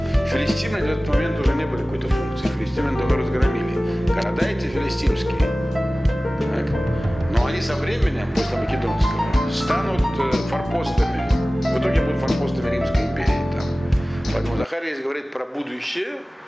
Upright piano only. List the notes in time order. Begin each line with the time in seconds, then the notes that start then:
Already playing: G3 A3 E4 E5
0.14 D5
0.32 C5
0.47 G3 A3 E4
0.82 A4
1.13 C5
1.44 C4 D4 A4 A#4
2.11 G4
2.77 A#4
2.95 G4
3.08 A3 C4 D4 A4
3.40 A3 A#3 F4
3.45 G4
3.76 A4
4.09 A#4
4.76 A#4
5.09 A4
5.26 A#4
5.40 A3 A#3 D4 E4 C5
5.75 E5
6.09 C5
6.25 A#4
6.41 A4
6.72 A3 A#3 D4 E4 C5
7.39 G3 A3 E4
8.39 F5
8.55 E5
8.71 G5
8.87 A5
9.04 C6
9.19 A#5
9.33 A3 C4 D4 C6
9.60 E6
9.70 D6
10.04 A#5
10.19 B5
10.32 F3 G#3 D4
10.53 G5
10.70 F5
10.86 G#5
11.02 G5
11.19 F5
11.31 F3 A3 C4
11.65 E5
11.82 D5
11.98 C5
12.26 F3 A#3 D4
12.64 D5
12.81 E5
12.96 F5
13.20 G#5
13.26 G3 A3 D4 A5
14.57 G3 A3 D4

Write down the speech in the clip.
Филистимляне в этот момент уже не были какой-то функции. Филистимляне давно разгромили. Города эти филистимские. Так? Но они со временем, после Македонского, станут э, форпостами. В итоге будут форпостами Римской империи там. Поэтому Захария здесь говорит про будущее